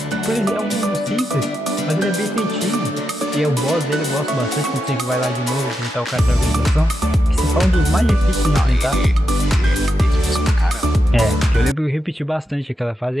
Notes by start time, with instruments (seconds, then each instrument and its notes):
Already playing: riser
0.00 shaker
0.11 detuned saw bass D2, steel-string acoustic guitar D3 F#3 A3 D4, supersaw synth F#3 A3 D4 A4 F#5, grand piano F#6, closed hi-hat
0.23 open hi-hat, shaker
0.35 closed hi-hat, shaker
0.47 detuned saw bass G1, supersaw synth G3 B3 D4 B4 D5, soft synth lead E5, grand piano D6, closed hi-hat, shaker
0.59 closed hi-hat
0.70 steel-string acoustic guitar D3 G3 B3 D4, open hi-hat, shaker
0.83 detuned saw bass G1, supersaw synth G3 B3 D4 B4 D5, soft synth lead D5, grand piano D6, closed hi-hat, shaker
0.95 closed hi-hat, shaker
1.06 steel-string acoustic guitar D3 G3 B3 D4, closed hi-hat
1.19 open hi-hat, high woodblock, shaker
1.30 detuned saw bass G1, supersaw synth G3 B3 D4 B4 D5, soft synth lead E5, grand piano D6, closed hi-hat, shaker
1.42 steel-string acoustic guitar D3 G3 B3 D4, closed hi-hat, shaker
1.54 closed hi-hat
1.66 detuned saw bass G1, supersaw synth G3 B3 D4 B4 D5, grand piano D6, open hi-hat, shaker
1.77 steel-string acoustic guitar D3 G3 B3 D4, closed hi-hat, shaker
1.90 closed hi-hat, shaker
2.01 detuned saw bass G1, steel-string acoustic guitar D3 G3 B3 D4, supersaw synth G3 B3 D4 B4 G5, grand piano G6, closed hi-hat
2.14 open hi-hat, shaker
2.26 closed hi-hat, shaker
2.38 detuned saw bass D2, supersaw synth F#3 A3 D4 A4 D5, grand piano D6, closed hi-hat, shaker
2.50 closed hi-hat
2.61 steel-string acoustic guitar D3 F#3 A3 D4, open hi-hat, shaker
2.73 detuned saw bass D2, supersaw synth F#3 A3 D4 A4 D5, grand piano D6, closed hi-hat, shaker
2.85 closed hi-hat, shaker
2.96 steel-string acoustic guitar D3 F#3 A3 D4, closed hi-hat
3.09 open hi-hat, high woodblock, shaker
3.21 detuned saw bass D2, supersaw synth F#3 A3 D4 A4 D5, soft synth lead D5, grand piano D6, closed hi-hat, shaker
3.32 steel-string acoustic guitar D3 F#3 A3 D4, closed hi-hat, shaker
3.45 closed hi-hat
3.57 detuned saw bass D2, supersaw synth F#3 A3 D4 A4 B4, grand piano B5, open hi-hat, shaker
3.68 steel-string acoustic guitar D3 F#3 A3 D4, closed hi-hat, shaker
3.81 closed hi-hat, shaker
3.92 detuned saw bass D2, steel-string acoustic guitar D3 F#3 A3 D4, supersaw synth F#3 A3 D4 A4 F#5, grand piano F#6, closed hi-hat
4.04 open hi-hat, shaker
4.16 closed hi-hat, shaker
4.28 detuned saw bass A1, supersaw synth E3 A3 C#4 A4 C#5, soft synth lead E5, grand piano C#6, closed hi-hat, shaker
4.40 closed hi-hat
4.51 steel-string acoustic guitar C#3 E3 A3 C#4, soft synth lead F#5, open hi-hat, shaker
4.64 detuned saw bass A1, supersaw synth E3 A3 C#4 A4 C#5, soft synth lead F#5, grand piano C#6, closed hi-hat, shaker
4.76 closed hi-hat, shaker
4.87 steel-string acoustic guitar C#3 E3 A3 C#4, closed hi-hat
5.00 open hi-hat, high woodblock, shaker
5.11 detuned saw bass A1, supersaw synth E3 A3 C#4 A4 C#5, grand piano C#6, closed hi-hat, shaker
5.23 steel-string acoustic guitar C#3 E3 A3 C#4, closed hi-hat, shaker
5.35 closed hi-hat
5.46 detuned saw bass A1, steel-string acoustic guitar C#3 E3 A3 C#4, supersaw synth E3 A3 C#4 A4 B4, grand piano B5, open hi-hat, shaker
5.59 closed hi-hat, shaker
5.71 snare
5.83 snare
6.07 snare
6.19 detuned saw bass D2, supersaw synth F#3 A3 D4 A4 D5, grand piano D6, kick, closed hi-hat, crash, shaker
6.31 closed hi-hat
6.42 open hi-hat, shaker
6.54 detuned saw bass D2, supersaw synth F#3 A3 D4 A4 D5, grand piano D6, closed hi-hat, shaker
6.66 kick, clap, closed hi-hat, shaker
6.78 closed hi-hat
6.90 open hi-hat, high woodblock, shaker
7.02 detuned saw bass D2, supersaw synth F#3 A3 D4 A4 D5, grand piano D6, closed hi-hat, shaker
7.14 kick, closed hi-hat, shaker
7.26 closed hi-hat
7.38 detuned saw bass D2, supersaw synth F#3 A3 D4 A4 B4, grand piano B5, open hi-hat, shaker
7.50 closed hi-hat, shaker
7.61 kick, clap, closed hi-hat, shaker
7.73 detuned saw bass D2, supersaw synth F#3 A3 D4 A4 F#5, grand piano F#6, closed hi-hat
7.85 open hi-hat, shaker
7.97 closed hi-hat, shaker
8.09 detuned saw bass G1, supersaw synth G3 B3 D4 B4 D5, grand piano D6, kick, closed hi-hat, shaker
8.21 closed hi-hat
8.33 open hi-hat, shaker
8.45 detuned saw bass G1, supersaw synth G3 B3 D4 B4 D5, grand piano D6, closed hi-hat, shaker
8.57 kick, clap, closed hi-hat, shaker
8.69 closed hi-hat
8.81 open hi-hat, shaker
8.92 detuned saw bass G1, supersaw synth G3 B3 D4 B4 D5, grand piano D6, closed hi-hat, shaker
9.04 kick, closed hi-hat, shaker
9.16 closed hi-hat, high woodblock
9.28 detuned saw bass G1, supersaw synth G3 B3 D4 B4 D5, grand piano D6, open hi-hat, shaker
9.40 closed hi-hat, shaker
9.52 kick, clap, closed hi-hat, shaker
9.64 detuned saw bass G1, supersaw synth G3 B3 D4 B4 G5, grand piano G6, closed hi-hat
9.76 open hi-hat, shaker
9.88 closed hi-hat, high woodblock, shaker
10.00 detuned saw bass D2, supersaw synth F#3 A3 D4 A4 D5, grand piano D6, kick, closed hi-hat, shaker
10.12 closed hi-hat
10.24 open hi-hat, shaker
10.35 detuned saw bass D2, supersaw synth F#3 A3 D4 A4 D5, grand piano D6, closed hi-hat, shaker
10.47 kick, clap, closed hi-hat, shaker
10.59 closed hi-hat
10.71 open hi-hat, high woodblock, shaker
10.83 detuned saw bass D2, supersaw synth F#3 A3 D4 A4 D5, grand piano D6, closed hi-hat, shaker
10.95 kick, closed hi-hat, shaker
11.07 closed hi-hat
11.19 detuned saw bass D2, supersaw synth F#3 A3 D4 A4 B4, grand piano B5, open hi-hat, shaker
11.31 closed hi-hat, shaker
11.42 kick, clap, closed hi-hat, shaker
11.54 detuned saw bass D2, supersaw synth F#3 A3 D4 A4 F#5, grand piano F#6, closed hi-hat
11.66 open hi-hat, shaker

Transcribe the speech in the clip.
Porque ele é um mundo simples, mas ele é bem feitinho. E é o boss dele eu gosto bastante quando sempre vai lá de novo enfrentar o cara da organização. Que se pá é um dos mais difíceis de Não, enfrentar. ele, Ele é, ele é difícil pra caramba. É, que eu lembro que eu repeti bastante aquela fase.